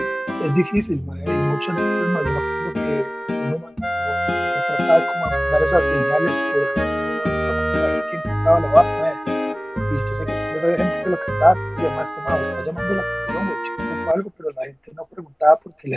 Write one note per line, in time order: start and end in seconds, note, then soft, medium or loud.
0.00 0.22 G4 medium
0.00 0.30 C5 loud
0.27 0.50 G3 medium
0.27 0.50 C4 medium
0.27 0.73 E4 medium
0.27 0.50 E4 medium
0.27 0.74 G4 medium
0.76 1.41 F2 loud
1.26 1.49 G#3 medium
1.26 1.49 C4 medium
1.26 1.49 F4 medium
1.26 1.74 F4 medium
1.26 1.77 G#4 medium
1.76 1.99 G#3 medium
1.76 1.99 C4 medium
1.76 1.99 F4 medium
1.76 2.23 G#4 loud
1.76 2.27 C5 loud
2.24 2.90 D#2 medium
2.24 2.72 G4 loud
2.24 2.72 A#4 loud
2.74 2.99 A#3 medium
2.74 2.99 D#4 medium
2.74 3.48 G4 medium
2.74 2.99 G4 medium
2.74 3.48 A#4 medium
3.28 3.51 A#3 medium
3.28 3.51 D#4 medium
3.28 3.51 G4 medium
3.77 4.43 F2 medium
3.82 5.27 C5 loud
3.82 5.35 F5 loud
4.28 4.51 C4 medium
4.28 4.51 F4 medium
4.28 4.51 G#4 medium
4.79 5.01 C4 medium
4.79 5.01 F4 medium
4.79 5.02 G#4 medium
5.25 5.91 C#2 medium
5.31 6.75 G#4 medium
5.31 6.83 C#5 loud
5.78 6.01 C#4 medium
5.78 6.00 E4 medium
5.78 6.01 G#4 medium
6.27 6.50 C#4 medium
6.27 6.50 E4 medium
6.27 6.50 G#4 medium
6.76 7.08 D#2 medium
6.76 7.16 A#3 medium
6.76 7.16 D#4 medium
6.76 7.17 G#4 medium
6.76 8.23 A#4 loud
6.76 8.31 D#5 loud
7.25 7.90 D#2 loud
7.25 7.49 A#3 medium
7.25 7.49 D#4 soft
7.25 7.49 G4 medium
7.74 7.98 A#3 medium
7.74 7.98 D#4 medium
7.74 7.98 G4 medium
8.25 8.91 G#1 medium
8.25 9.23 G#4 medium
8.29 9.24 D#4 medium
8.75 8.99 C4 medium
8.75 8.99 D#4 medium
8.75 9.00 G#4 medium
9.24 9.50 C4 medium
9.24 9.51 D#4 medium
9.24 9.52 G#4 medium
9.24 9.50 G#4 medium
9.28 9.52 D#4 medium
9.53 9.77 G4 medium
9.53 9.78 A#4 medium
9.76 10.42 G#1 medium
9.76 10.25 G#4 medium
9.76 10.23 C5 medium
10.26 10.51 C4 medium
10.26 10.51 D#4 medium
10.26 10.51 G#4 medium
10.26 10.75 C5 medium
10.26 10.75 D#5 medium
10.77 11.10 D#2 medium
10.77 11.01 C4 medium
10.77 11.01 D#4 medium
10.77 11.01 G#4 medium
10.77 11.03 C5 medium
10.77 11.01 D#5 loud
11.03 11.26 A#4 medium
11.03 11.28 C#5 medium
11.27 11.93 G#1 medium
11.27 11.52 G#4 medium
11.27 11.52 C5 loud
11.54 11.76 G4 medium
11.54 11.76 A#4 medium
11.76 12.01 C4 medium
11.76 12.13 D#4 medium
11.76 12.01 D#4 soft
11.76 12.29 G#4 medium
11.76 12.02 G#4 medium
12.26 12.60 F2 medium
12.26 12.52 C4 medium
12.26 12.52 D#4 medium
12.26 12.51 G#4 medium
12.26 12.52 G#4 medium
12.26 12.51 C#5 medium
12.51 12.63 G#4 medium
12.51 12.64 C5 medium
12.76 13.43 A#1 medium
12.76 13.24 A#4 medium
12.76 13.30 D5 loud
13.27 13.52 A#3 medium
13.27 13.51 D4 medium
13.27 13.74 F4 medium
13.27 13.52 F4 medium
13.27 13.75 A#4 loud
13.76 14.11 F2 medium
13.76 14.02 A#3 medium
13.76 14.02 D4 medium
13.76 14.11 F4 medium
13.76 14.02 F4 medium
13.76 14.11 A#4 medium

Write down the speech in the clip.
es difícil, man, y muchas veces, man, yo me acuerdo que uno, yo trataba como de mandar esas señales por de alguna otra manera, a ver quién captaba la barra, man. Y yo sé que tal vez había gente que lo captaba, y además, este mago está llamando la atención, el chico ocupa algo, pero la gente no preguntaba porque le